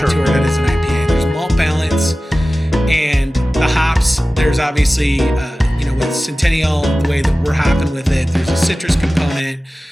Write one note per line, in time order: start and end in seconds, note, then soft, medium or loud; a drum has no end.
0.00 2.74 G#4 loud
0.07 0.26 E2 medium
0.07 0.19 E3 medium
0.07 closed hi-hat soft
0.25 0.65 D#2 medium
0.25 0.51 D#3 medium
0.25 0.39 G#3 medium
0.25 0.39 C#4 medium
0.25 0.42 C#4 medium
0.25 0.42 E4 medium
0.25 0.39 E4 medium
0.25 0.42 G#4 medium
0.25 0.40 B4 medium
0.25 0.42 B4 loud
0.25 closed hi-hat medium
0.47 cross-stick medium
0.47 closed hi-hat soft
0.67 0.88 E2 medium
0.67 0.80 E3 medium
0.67 kick loud
0.67 cross-stick loud
0.67 closed hi-hat medium
0.89 1.07 D#2 medium
0.89 1.01 D#3 medium
0.89 closed hi-hat soft
1.08 1.29 E2 medium
1.08 1.22 E3 medium
1.08 1.21 G#3 medium
1.08 1.24 C#4 loud
1.08 1.22 C#4 medium
1.08 1.24 E4 loud
1.08 1.22 E4 medium
1.08 1.24 G#4 loud
1.08 1.22 B4 medium
1.08 1.24 B4 loud
1.08 kick medium
1.08 closed hi-hat medium
1.50 1.88 E2 loud
1.50 1.75 E3 medium
1.50 kick loud
1.50 closed hi-hat loud
1.71 closed hi-hat soft
1.90 2.11 E2 medium
1.90 2.04 E3 medium
1.90 2.03 G#3 medium
1.90 2.06 C#4 medium
1.90 2.04 C#4 medium
1.90 2.06 E4 medium
1.90 2.04 E4 medium
1.90 2.06 G#4 medium
1.90 2.06 B4 loud
1.90 2.04 B4 medium
1.90 closed hi-hat medium
2.12 2.20 G#4 soft
2.12 2.20 B4 soft
2.32 2.70 D#2 loud
2.32 2.56 D#3 medium
2.32 kick loud
2.32 cross-stick loud
2.32 closed hi-hat medium
2.53 closed hi-hat medium
2.72 2.93 A#1 medium
2.72 2.86 A#2 medium
2.72 2.85 G#3 medium
2.72 2.87 C#4 medium
2.72 2.86 C#4 medium
2.72 2.88 E4 medium
2.72 2.86 E4 medium
2.72 2.88 G#4 medium
2.72 2.88 B4 loud
2.72 2.86 B4 medium
2.72 cross-stick medium
2.72 closed hi-hat medium
2.94 closed hi-hat soft
3.13 kick loud
3.13 closed hi-hat medium
3.35 3.54 B1 loud
3.35 3.47 B2 medium
3.35 closed hi-hat medium
3.54 3.94 A#1 loud
3.54 3.68 A#3 medium
3.54 3.70 B3 medium
3.54 3.68 D#4 medium
3.54 3.70 D#4 medium
3.54 3.70 F#4 medium
3.54 3.68 F#4 medium
3.54 3.70 A#4 loud
3.54 3.68 A#4 medium
3.54 closed hi-hat medium
3.76 cross-stick medium
3.76 closed hi-hat soft
3.96 4.16 B1 medium
3.96 kick loud
3.96 cross-stick loud
3.96 closed hi-hat medium
4.17 4.36 A#1 medium
4.17 closed hi-hat soft
4.36 4.57 B1 medium
4.36 4.50 A#3 medium
4.36 4.52 B3 loud
4.36 4.52 D#4 medium
4.36 4.50 D#4 medium
4.36 4.52 F#4 medium
4.36 4.50 F#4 medium
4.36 4.52 A#4 loud
4.36 4.50 A#4 medium
4.36 kick medium
4.36 closed hi-hat medium
4.77 5.17 B1 loud
4.77 kick loud
4.77 closed hi-hat medium
4.99 5.07 F#4 soft
4.99 5.07 A#4 soft
4.99 closed hi-hat soft
5.19 5.39 B1 medium
5.19 5.32 A#3 medium
5.19 5.34 B3 medium
5.19 5.34 D#4 medium
5.19 5.32 D#4 medium
5.19 5.34 F#4 medium
5.19 5.32 F#4 medium
5.19 5.35 A#4 loud
5.19 5.33 A#4 medium
5.19 closed hi-hat medium
5.60 5.99 A#1 loud
5.60 kick loud
5.60 cross-stick loud
5.60 closed hi-hat medium
5.82 5.90 F#4 soft
5.82 5.89 A#4 soft
5.82 closed hi-hat medium
6.00 6.14 A#3 medium
6.00 6.16 B3 loud
6.00 6.16 D#4 medium
6.00 6.14 D#4 medium
6.00 6.16 F#4 medium
6.00 6.14 F#4 medium
6.00 6.16 A#4 loud
6.00 6.15 A#4 medium
6.00 cross-stick medium
6.00 closed hi-hat medium
6.23 closed hi-hat soft
6.42 kick loud
6.42 closed hi-hat medium
6.63 6.82 E2 loud
6.63 closed hi-hat soft
6.82 7.22 D#2 medium
6.82 6.96 G#3 medium
6.82 6.98 C#4 loud
6.82 6.96 C#4 medium
6.82 6.98 E4 medium
6.82 6.96 E4 medium
6.82 6.98 G#4 medium
6.82 6.97 G#4 medium
6.82 6.98 B4 medium
6.82 closed hi-hat medium
7.05 cross-stick medium
7.05 closed hi-hat soft
7.24 7.44 E2 medium
7.24 kick loud
7.24 cross-stick loud
7.24 closed hi-hat medium
7.46 7.65 D#2 loud
7.46 closed hi-hat soft
7.65 7.85 E2 medium
7.65 7.78 G#3 medium
7.65 7.80 C#4 loud
7.65 7.78 C#4 medium
7.65 7.80 E4 medium
7.65 7.78 E4 loud
7.65 7.81 G#4 medium
7.65 7.79 G#4 medium
7.65 7.81 B4 loud
7.65 kick medium
7.65 closed hi-hat medium
7.87 closed hi-hat soft
8.06 8.45 E2 loud
8.06 kick loud
8.06 snare medium
8.06 closed hi-hat loud
8.27 closed hi-hat soft
8.35 snare medium
8.46 8.69 E2 medium
8.46 8.60 G#3 medium
8.46 8.62 C#4 medium
8.46 8.60 C#4 medium
8.46 8.60 E4 medium
8.46 8.63 E4 medium
8.46 8.63 G#4 medium
8.46 8.61 G#4 medium
8.46 8.63 B4 loud
8.46 snare medium
8.46 closed hi-hat medium
8.62 snare medium
8.69 8.77 G#4 soft
8.69 8.77 B4 soft
8.69 closed hi-hat soft
8.89 9.27 D#2 medium
8.89 kick loud
8.89 snare medium
8.89 closed hi-hat medium
9.03 snare medium
9.10 closed hi-hat medium
9.17 snare loud
9.29 9.40 G#3 medium
9.29 9.40 C#4 medium
9.29 9.40 E4 medium
9.29 9.40 G#4 medium
9.29 9.40 B4 loud
9.29 open hi-hat medium